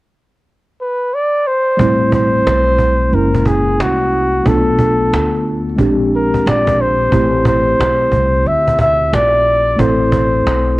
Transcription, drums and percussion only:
0, 0, Header, 1, 2, 480
1, 0, Start_track
1, 0, Key_signature, 0, "minor"
1, 0, Tempo, 666667
1, 1290, Time_signature, 4, 2, 24, 8
1, 7772, End_track
2, 0, Start_track
2, 0, Title_t, "Cajon"
2, 1290, Note_on_c, 9, 36, 94
2, 1362, Note_off_c, 9, 36, 0
2, 1528, Note_on_c, 9, 36, 90
2, 1600, Note_off_c, 9, 36, 0
2, 1690, Note_on_c, 9, 38, 29
2, 1762, Note_off_c, 9, 38, 0
2, 1778, Note_on_c, 9, 38, 98
2, 1850, Note_off_c, 9, 38, 0
2, 1931, Note_on_c, 9, 38, 33
2, 2003, Note_off_c, 9, 38, 0
2, 2005, Note_on_c, 9, 36, 74
2, 2077, Note_off_c, 9, 36, 0
2, 2175, Note_on_c, 9, 38, 37
2, 2247, Note_off_c, 9, 38, 0
2, 2249, Note_on_c, 9, 38, 40
2, 2321, Note_off_c, 9, 38, 0
2, 2408, Note_on_c, 9, 36, 76
2, 2480, Note_off_c, 9, 36, 0
2, 2487, Note_on_c, 9, 36, 86
2, 2559, Note_off_c, 9, 36, 0
2, 2651, Note_on_c, 9, 38, 26
2, 2723, Note_off_c, 9, 38, 0
2, 2736, Note_on_c, 9, 38, 101
2, 2808, Note_off_c, 9, 38, 0
2, 3126, Note_on_c, 9, 38, 29
2, 3198, Note_off_c, 9, 38, 0
2, 3208, Note_on_c, 9, 36, 97
2, 3280, Note_off_c, 9, 36, 0
2, 3446, Note_on_c, 9, 36, 83
2, 3518, Note_off_c, 9, 36, 0
2, 3607, Note_on_c, 9, 38, 27
2, 3679, Note_off_c, 9, 38, 0
2, 3697, Note_on_c, 9, 38, 101
2, 3769, Note_off_c, 9, 38, 0
2, 3853, Note_on_c, 9, 38, 31
2, 3925, Note_off_c, 9, 38, 0
2, 4099, Note_on_c, 9, 38, 40
2, 4164, Note_on_c, 9, 36, 75
2, 4171, Note_off_c, 9, 38, 0
2, 4236, Note_off_c, 9, 36, 0
2, 4566, Note_on_c, 9, 36, 70
2, 4638, Note_off_c, 9, 36, 0
2, 4660, Note_on_c, 9, 38, 93
2, 4732, Note_off_c, 9, 38, 0
2, 4804, Note_on_c, 9, 36, 97
2, 4876, Note_off_c, 9, 36, 0
2, 5048, Note_on_c, 9, 38, 27
2, 5120, Note_off_c, 9, 38, 0
2, 5127, Note_on_c, 9, 36, 101
2, 5199, Note_off_c, 9, 36, 0
2, 5365, Note_on_c, 9, 36, 95
2, 5437, Note_off_c, 9, 36, 0
2, 5528, Note_on_c, 9, 38, 29
2, 5600, Note_off_c, 9, 38, 0
2, 5620, Note_on_c, 9, 38, 106
2, 5692, Note_off_c, 9, 38, 0
2, 5773, Note_on_c, 9, 38, 31
2, 5844, Note_on_c, 9, 36, 74
2, 5845, Note_off_c, 9, 38, 0
2, 5916, Note_off_c, 9, 36, 0
2, 6016, Note_on_c, 9, 38, 34
2, 6088, Note_off_c, 9, 38, 0
2, 6089, Note_on_c, 9, 38, 46
2, 6161, Note_off_c, 9, 38, 0
2, 6247, Note_on_c, 9, 36, 71
2, 6319, Note_off_c, 9, 36, 0
2, 6327, Note_on_c, 9, 36, 85
2, 6399, Note_off_c, 9, 36, 0
2, 6492, Note_on_c, 9, 38, 23
2, 6564, Note_off_c, 9, 38, 0
2, 6577, Note_on_c, 9, 38, 95
2, 6649, Note_off_c, 9, 38, 0
2, 6968, Note_on_c, 9, 38, 30
2, 7040, Note_off_c, 9, 38, 0
2, 7049, Note_on_c, 9, 36, 92
2, 7121, Note_off_c, 9, 36, 0
2, 7287, Note_on_c, 9, 36, 90
2, 7359, Note_off_c, 9, 36, 0
2, 7451, Note_on_c, 9, 38, 31
2, 7523, Note_off_c, 9, 38, 0
2, 7537, Note_on_c, 9, 38, 103
2, 7609, Note_off_c, 9, 38, 0
2, 7772, End_track
0, 0, End_of_file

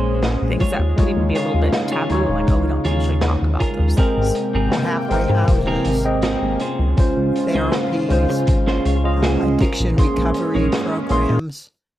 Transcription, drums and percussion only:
0, 0, Header, 1, 2, 480
1, 0, Start_track
1, 0, Tempo, 750000
1, 627, Time_signature, 4, 2, 24, 8
1, 7294, End_track
2, 0, Start_track
2, 0, Title_t, "Drums"
2, 144, Note_on_c, 9, 42, 78
2, 145, Note_on_c, 9, 38, 111
2, 208, Note_off_c, 9, 42, 0
2, 209, Note_off_c, 9, 38, 0
2, 385, Note_on_c, 9, 42, 75
2, 387, Note_on_c, 9, 36, 59
2, 449, Note_off_c, 9, 42, 0
2, 451, Note_off_c, 9, 36, 0
2, 625, Note_on_c, 9, 42, 95
2, 627, Note_on_c, 9, 36, 106
2, 689, Note_off_c, 9, 42, 0
2, 691, Note_off_c, 9, 36, 0
2, 864, Note_on_c, 9, 42, 77
2, 928, Note_off_c, 9, 42, 0
2, 1104, Note_on_c, 9, 38, 120
2, 1105, Note_on_c, 9, 42, 91
2, 1168, Note_off_c, 9, 38, 0
2, 1169, Note_off_c, 9, 42, 0
2, 1342, Note_on_c, 9, 42, 73
2, 1406, Note_off_c, 9, 42, 0
2, 1585, Note_on_c, 9, 42, 93
2, 1588, Note_on_c, 9, 36, 118
2, 1649, Note_off_c, 9, 42, 0
2, 1652, Note_off_c, 9, 36, 0
2, 1822, Note_on_c, 9, 42, 79
2, 1886, Note_off_c, 9, 42, 0
2, 1945, Note_on_c, 9, 42, 55
2, 2009, Note_off_c, 9, 42, 0
2, 2057, Note_on_c, 9, 42, 81
2, 2058, Note_on_c, 9, 38, 124
2, 2121, Note_off_c, 9, 42, 0
2, 2122, Note_off_c, 9, 38, 0
2, 2306, Note_on_c, 9, 42, 80
2, 2308, Note_on_c, 9, 36, 58
2, 2370, Note_off_c, 9, 42, 0
2, 2372, Note_off_c, 9, 36, 0
2, 2541, Note_on_c, 9, 42, 89
2, 2547, Note_on_c, 9, 36, 115
2, 2605, Note_off_c, 9, 42, 0
2, 2611, Note_off_c, 9, 36, 0
2, 2783, Note_on_c, 9, 42, 77
2, 2847, Note_off_c, 9, 42, 0
2, 3019, Note_on_c, 9, 38, 112
2, 3028, Note_on_c, 9, 42, 101
2, 3083, Note_off_c, 9, 38, 0
2, 3092, Note_off_c, 9, 42, 0
2, 3268, Note_on_c, 9, 42, 82
2, 3332, Note_off_c, 9, 42, 0
2, 3505, Note_on_c, 9, 42, 90
2, 3506, Note_on_c, 9, 36, 123
2, 3569, Note_off_c, 9, 42, 0
2, 3570, Note_off_c, 9, 36, 0
2, 3741, Note_on_c, 9, 42, 90
2, 3805, Note_off_c, 9, 42, 0
2, 3982, Note_on_c, 9, 42, 96
2, 3987, Note_on_c, 9, 38, 119
2, 4046, Note_off_c, 9, 42, 0
2, 4051, Note_off_c, 9, 38, 0
2, 4221, Note_on_c, 9, 42, 77
2, 4285, Note_off_c, 9, 42, 0
2, 4463, Note_on_c, 9, 42, 92
2, 4467, Note_on_c, 9, 36, 113
2, 4527, Note_off_c, 9, 42, 0
2, 4531, Note_off_c, 9, 36, 0
2, 4708, Note_on_c, 9, 42, 80
2, 4772, Note_off_c, 9, 42, 0
2, 4941, Note_on_c, 9, 38, 115
2, 4946, Note_on_c, 9, 42, 92
2, 5005, Note_off_c, 9, 38, 0
2, 5010, Note_off_c, 9, 42, 0
2, 5185, Note_on_c, 9, 42, 80
2, 5249, Note_off_c, 9, 42, 0
2, 5420, Note_on_c, 9, 42, 96
2, 5426, Note_on_c, 9, 36, 123
2, 5484, Note_off_c, 9, 42, 0
2, 5490, Note_off_c, 9, 36, 0
2, 5548, Note_on_c, 9, 38, 41
2, 5612, Note_off_c, 9, 38, 0
2, 5665, Note_on_c, 9, 42, 78
2, 5729, Note_off_c, 9, 42, 0
2, 5904, Note_on_c, 9, 38, 122
2, 5908, Note_on_c, 9, 42, 87
2, 5968, Note_off_c, 9, 38, 0
2, 5972, Note_off_c, 9, 42, 0
2, 6144, Note_on_c, 9, 42, 74
2, 6146, Note_on_c, 9, 36, 66
2, 6208, Note_off_c, 9, 42, 0
2, 6210, Note_off_c, 9, 36, 0
2, 6386, Note_on_c, 9, 36, 119
2, 6388, Note_on_c, 9, 42, 99
2, 6450, Note_off_c, 9, 36, 0
2, 6452, Note_off_c, 9, 42, 0
2, 6618, Note_on_c, 9, 42, 76
2, 6682, Note_off_c, 9, 42, 0
2, 6861, Note_on_c, 9, 42, 97
2, 6865, Note_on_c, 9, 38, 114
2, 6925, Note_off_c, 9, 42, 0
2, 6929, Note_off_c, 9, 38, 0
2, 7098, Note_on_c, 9, 42, 73
2, 7162, Note_off_c, 9, 42, 0
2, 7294, End_track
0, 0, End_of_file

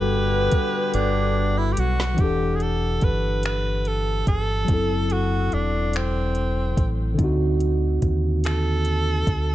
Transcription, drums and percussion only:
0, 0, Header, 1, 2, 480
1, 0, Start_track
1, 0, Key_signature, 1, "minor"
1, 0, Tempo, 833333
1, 1259, Time_signature, 6, 3, 24, 8
1, 5497, End_track
2, 0, Start_track
2, 0, Title_t, "Drums"
2, 297, Note_on_c, 9, 42, 65
2, 301, Note_on_c, 9, 36, 75
2, 354, Note_off_c, 9, 42, 0
2, 359, Note_off_c, 9, 36, 0
2, 539, Note_on_c, 9, 42, 69
2, 597, Note_off_c, 9, 42, 0
2, 1020, Note_on_c, 9, 42, 90
2, 1077, Note_off_c, 9, 42, 0
2, 1151, Note_on_c, 9, 38, 86
2, 1208, Note_off_c, 9, 38, 0
2, 1254, Note_on_c, 9, 42, 61
2, 1259, Note_on_c, 9, 36, 111
2, 1312, Note_off_c, 9, 42, 0
2, 1316, Note_off_c, 9, 36, 0
2, 1498, Note_on_c, 9, 42, 44
2, 1556, Note_off_c, 9, 42, 0
2, 1736, Note_on_c, 9, 42, 39
2, 1741, Note_on_c, 9, 36, 74
2, 1793, Note_off_c, 9, 42, 0
2, 1799, Note_off_c, 9, 36, 0
2, 1976, Note_on_c, 9, 42, 65
2, 1991, Note_on_c, 9, 26, 103
2, 2034, Note_off_c, 9, 42, 0
2, 2048, Note_off_c, 9, 26, 0
2, 2218, Note_on_c, 9, 42, 44
2, 2276, Note_off_c, 9, 42, 0
2, 2460, Note_on_c, 9, 36, 87
2, 2460, Note_on_c, 9, 42, 58
2, 2517, Note_off_c, 9, 42, 0
2, 2518, Note_off_c, 9, 36, 0
2, 2697, Note_on_c, 9, 42, 60
2, 2699, Note_on_c, 9, 36, 106
2, 2755, Note_off_c, 9, 42, 0
2, 2757, Note_off_c, 9, 36, 0
2, 2937, Note_on_c, 9, 42, 48
2, 2995, Note_off_c, 9, 42, 0
2, 3180, Note_on_c, 9, 42, 37
2, 3237, Note_off_c, 9, 42, 0
2, 3418, Note_on_c, 9, 42, 63
2, 3433, Note_on_c, 9, 26, 95
2, 3476, Note_off_c, 9, 42, 0
2, 3490, Note_off_c, 9, 26, 0
2, 3657, Note_on_c, 9, 42, 40
2, 3714, Note_off_c, 9, 42, 0
2, 3901, Note_on_c, 9, 36, 88
2, 3902, Note_on_c, 9, 42, 60
2, 3959, Note_off_c, 9, 36, 0
2, 3960, Note_off_c, 9, 42, 0
2, 4140, Note_on_c, 9, 36, 104
2, 4140, Note_on_c, 9, 42, 58
2, 4197, Note_off_c, 9, 36, 0
2, 4197, Note_off_c, 9, 42, 0
2, 4380, Note_on_c, 9, 42, 46
2, 4438, Note_off_c, 9, 42, 0
2, 4620, Note_on_c, 9, 42, 41
2, 4622, Note_on_c, 9, 36, 62
2, 4677, Note_off_c, 9, 42, 0
2, 4679, Note_off_c, 9, 36, 0
2, 4861, Note_on_c, 9, 42, 60
2, 4875, Note_on_c, 9, 26, 97
2, 4918, Note_off_c, 9, 42, 0
2, 4933, Note_off_c, 9, 26, 0
2, 5096, Note_on_c, 9, 42, 45
2, 5154, Note_off_c, 9, 42, 0
2, 5340, Note_on_c, 9, 36, 89
2, 5341, Note_on_c, 9, 42, 57
2, 5397, Note_off_c, 9, 36, 0
2, 5398, Note_off_c, 9, 42, 0
2, 5497, End_track
0, 0, End_of_file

